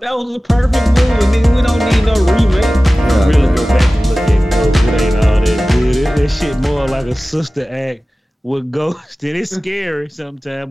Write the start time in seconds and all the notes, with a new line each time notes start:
0.50 C2 D#4, kick, closed hi-hat, shaker
0.63 shaker
0.69 D#5 D6, closed hi-hat, open hi-hat
0.73 C4 A#4 D5 F5, shaker
0.78 A#4
0.86 C2 F5, closed hi-hat, shaker
0.96 kick, snare, clap, closed hi-hat, high woodblock, shaker
1.09 C4 A#4 D5 D#5 F5, shaker
1.21 C2, closed hi-hat, open hi-hat, high woodblock, shaker
1.33 closed hi-hat, shaker
1.44 C4 A#4 D5 D#5 F5, kick, closed hi-hat, shaker
1.57 shaker
1.68 D#2, closed hi-hat, open hi-hat, shaker
1.80 C4 A#4 D5 D#5 F5, open hi-hat, shaker
1.91 kick, snare, clap, closed hi-hat, shaker
2.04 C2, high woodblock, shaker
2.15 C2, closed hi-hat, open hi-hat, shaker
2.27 C4 A#4 D5 D#5 F5, snare, closed hi-hat, shaker
2.39 C2, kick, closed hi-hat, shaker
2.51 clap, shaker
2.62 C4 A#4 D5 D#5 F5, closed hi-hat, open hi-hat, shaker
2.75 C2, closed hi-hat, shaker
2.86 kick, snare, clap, closed hi-hat, high woodblock, shaker
2.98 C4 A#4 D5 D#5 F5, shaker
3.09 C2, closed hi-hat, open hi-hat, high woodblock, shaker
3.22 closed hi-hat, shaker
3.33 C4 A#4 D5 D#5 F5, kick, closed hi-hat, shaker
3.46 shaker
3.56 closed hi-hat, open hi-hat, high woodblock, shaker
3.69 C2 C4 A#4 D5 D#5 F5, closed hi-hat, shaker
3.80 kick, snare, clap, closed hi-hat, shaker
3.93 shaker
4.04 G1, snare, open hi-hat, shaker
4.16 F3 A4 C5 D#5 F5, closed hi-hat, shaker
4.28 F1, kick, closed hi-hat, shaker
4.40 shaker
4.51 F3 A4 C5 D#5 F5, closed hi-hat, open hi-hat, shaker
4.59 A4
4.64 F1, closed hi-hat, shaker
4.74 kick, snare, clap, closed hi-hat, high woodblock, shaker
4.87 F3 A4 C5 D#5 F5, shaker
4.98 F1, closed hi-hat, open hi-hat, high woodblock, shaker
5.11 closed hi-hat, shaker
5.22 F3 A4 C5 D#5 F5, kick, closed hi-hat, shaker
5.35 shaker
5.46 A1, closed hi-hat, open hi-hat, shaker
5.58 F3 A4 C5 D#5 F5, open hi-hat, shaker
5.69 kick, snare, clap, closed hi-hat, shaker
5.82 F1, high woodblock, shaker
5.93 F1, closed hi-hat, open hi-hat, shaker
6.05 D#3 G4 D5 D#5 F5, snare, closed hi-hat, shaker
6.17 D#1 D#4, kick, closed hi-hat, shaker
6.29 clap, shaker
6.40 D#3 G4 D5 D#5 F5, closed hi-hat, open hi-hat, shaker
6.53 D#1, closed hi-hat, shaker
6.64 kick, snare, clap, closed hi-hat, high woodblock, shaker
6.76 D#3 G4 D5 D#5 F5, shaker
6.88 D#1, closed hi-hat, open hi-hat, high woodblock, shaker
7.00 closed hi-hat, shaker
7.11 D#3 G4 D5 D#5 F5, kick, closed hi-hat, shaker
7.23 D#2, open hi-hat, shaker
7.35 closed hi-hat, open hi-hat, high woodblock, shaker
7.47 D#3 G4 D5 D#5 F5, closed hi-hat, shaker
7.58 kick, snare, clap, closed hi-hat, shaker
7.71 shaker
7.82 snare, open hi-hat, shaker
7.94 G1 D#3 G4 D5 D#5 F5, closed hi-hat, shaker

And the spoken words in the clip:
That was a perfect movie, nigga. We don't need no remake. Yeah, you really go back and look at Ghost. It ain't all that good. It, it shit more like a sister act with Ghost, and it's scary sometimes.